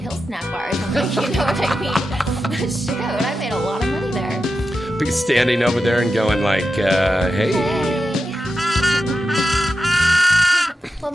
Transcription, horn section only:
0.40 C4 G4 B4
1.35 G4 B4
2.88 C4 G4 B4

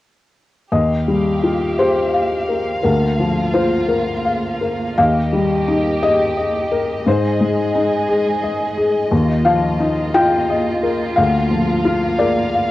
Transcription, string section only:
0.72 A#3 G4 F5
2.84 F4
4.99 G4 D#5
7.06 G#3 G#4
9.12 A#3 F4
11.18 F5

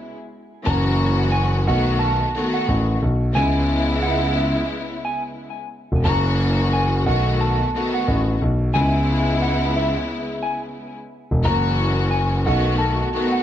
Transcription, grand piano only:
0.66 F#1
1.67 B1
2.68 A1
3.02 B1
3.36 C#2
5.92 E1
6.06 F#1
7.06 B1
8.08 A1
8.42 B1
8.76 C#2
11.31 E1
11.45 F#1
12.46 B1

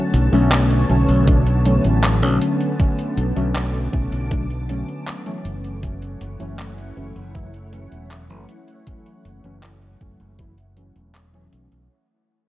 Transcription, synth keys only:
Already playing: D3 F#3 A3 C#4
0.32 D3 F#3 A3 C#4
0.89 D3 F#3 A3 C#4
1.26 D3 F#3 A3 D4
1.64 D3 F#3 A3 C#4
2.22 D3 F#3 A3 C#4
2.78 D3 F#3 A3 C#4
3.36 D3 F#3 A3 C#4
3.92 D3 F#3 A3 C#4
4.30 D3 F#3 A3 D4
4.68 D3 F#3 A3 C#4
5.25 E3 F#3 A3 C#4
5.82 E3 F#3 A3 C#4
6.39 E3 F#3 A3 C#4
6.96 E3 F#3 A3 C#4
7.34 E3 F#3 A3 E4
7.72 E3 F#3 A3 C#4
8.29 E3 F#3 A3 C#4
8.87 E3 F#3 A3 C#4
9.44 E3 F#3 A3 C#4
10.01 E3 F#3 A3 C#4
10.38 E3 F#3 A3 E4
10.76 E3 F#3 A3 C#4
11.33 E3 F#3 A3 C#4

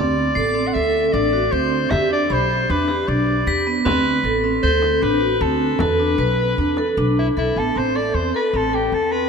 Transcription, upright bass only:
Already playing: D2
0.36 A1
0.75 D2
1.14 A1
1.52 D2
1.92 E2
2.30 B1
2.70 E2
3.08 B1
3.47 E2
3.86 D2
4.24 A1
4.63 D2
5.02 A1
5.41 D2
5.80 E2
6.18 B1
6.58 E2
6.97 B1
7.37 B1
7.56 A1
7.76 A1
8.14 E2
8.53 A1
8.92 E2

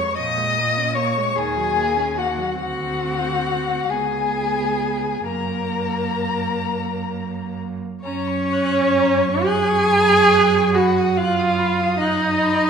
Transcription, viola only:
0.00 G#3
0.20 F3
0.38 G#3
0.57 A#3
0.77 C#4
0.97 A#3
1.17 G#3
1.37 D#3
1.56 F#3
1.76 A#3
1.96 C#4
2.15 A#3
2.38 F#3
2.59 C4
3.90 B3
5.26 A#3
8.05 C#4
9.46 G#4
10.74 F#4
11.17 F4
11.99 D#4

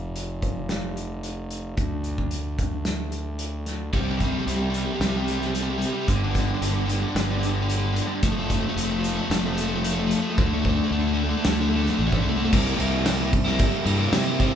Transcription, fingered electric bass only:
Already playing: F1
1.78 D2
3.94 C2
4.46 C2
5.00 C2
6.08 G1
6.61 G1
7.15 G1
8.23 F1
8.76 F1
9.30 F1
10.38 D2
10.91 D2
11.45 D2
11.99 A1
12.26 C2
12.53 C2
12.79 C2
13.85 G2
14.12 C3

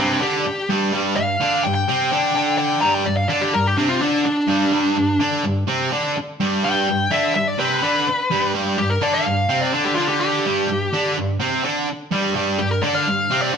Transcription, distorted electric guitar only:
Already playing: C3
0.00 C4
0.20 D3 D4
0.46 muted distorted electric guitar stroke
0.69 G2 G3
0.93 G2 G3
1.16 G2
1.41 D3 D4
1.64 G2
1.88 C3 C4
2.11 D3 D4
2.34 D3 D4
2.81 G2 G3
3.05 G2
3.29 D3 D4
3.55 G2
3.77 C3 C4
4.01 D3 D4
4.25 muted distorted electric guitar stroke
4.47 G2 G3
4.72 G2 G3
4.97 G2
5.19 D3 D4
5.43 G2
5.68 C3 C4
5.92 D3 D4
6.17 muted distorted electric guitar stroke
6.40 G2 G3
6.64 G2 G3
6.88 G2
7.11 D3 D4
7.35 G2
7.58 C3 C4
7.82 D3 D4
8.07 muted distorted electric guitar stroke
8.30 G2 G3
8.55 G2 G3
8.78 G2
9.01 D3 D4
9.26 G2
9.49 C3 C4
9.73 D3 D4
9.97 D3 D4
10.45 G2 G3
10.68 G2
10.93 D3 D4
11.17 G2
11.40 C3 C4
11.64 D3 D4
11.88 muted distorted electric guitar stroke
12.12 G2 G3
12.35 G2 G3
12.59 G2
12.82 D3 D4
13.07 G2
13.30 C3 C4
13.54 D3 D4

